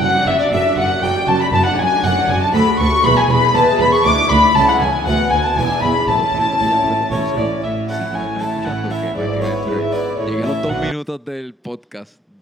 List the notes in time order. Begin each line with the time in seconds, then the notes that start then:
0.02 F#1 F#2 F#4 F#5
0.15 D4
0.27 F#1 F#2 F#4 E5
0.39 D4 D5
0.52 F#1 F#2 A3 F#4 A4 D5 E5
0.65 D4
0.77 F#1 F#2 F#4 F#5
0.90 D4
1.02 F#1 F#2 A3 F#4 A4 D5 G5
1.15 D4
1.28 F#1 F#2 F#4 A5
1.40 D4 B5
1.52 F#1 F#2 F#4 A5
1.66 D4 F#5
1.78 F#1 F#2 F#4 G#5
1.92 D4
2.03 F#1 F#2 A3 F#4 D5 F#5
2.17 D4
2.28 F#1 F#2 F#4 G#5
2.41 D4 A5
2.54 D2 A3 F#4 A4 D5 B5
2.68 F#4
2.79 D2 A4 C#6
2.92 F#4
3.04 E1 E2 B4 B5
3.17 G#4 G#5
3.29 E1 E2 B4 B5
3.43 G#4
3.54 E1 E2 G#3 E4 B4 A5
3.68 G#4
3.79 E1 E2 B4 B5
3.92 G#4 C#6
4.04 D2 G#3 D4 E4 B4 D6
4.18 E4
4.30 D2 D4 B5
4.43 E4
4.55 C#2 A3 C#4 E4 A4 A5
4.68 E4 F#5
4.80 C#2 C#4 G#5
4.93 E4
5.05 D2 A3 F#4 B4 F#5
5.18 B3
5.31 D2 A3 G#5
5.43 B3 A5
5.56 E1 E2 D4 E4 B4 G#5
5.69 D4
5.82 E1 E2 E4 B5
5.95 D4
6.07 A1 A2 E4 A5
6.20 C#4
6.33 A1 A2 E4
6.47 C#4
6.59 A1 A2 C#4 E4 A4
6.72 C#4
6.85 A1 A2 E4
6.98 C#4
7.10 A1 A2 C#4 E4 A4 C#5
7.24 C#4
7.36 A1 A2 E4 D5
7.49 C#4
7.62 A1 A2 E4 C#5 E5
7.88 C#4 E4 A4 C#5 F#5
8.13 A1 A2 E4 C#5 G#5
8.39 C#4 E4 A4 C#5 A5
8.64 A1 A2 E4 C#5 F#5
8.90 C#4 E4 A4 C#5 E5
9.15 G#1 G#2 E4 B4 D5
9.41 B3 E4 B4 C#5
9.66 G#1 G#2 E4 B4
9.80 E5
9.92 B3 E4 B4 D5
10.17 A1 A2 E4 A4 C#5
10.43 C#4 E4 A4 E5
10.68 B1 B2 D4 F#4 F#5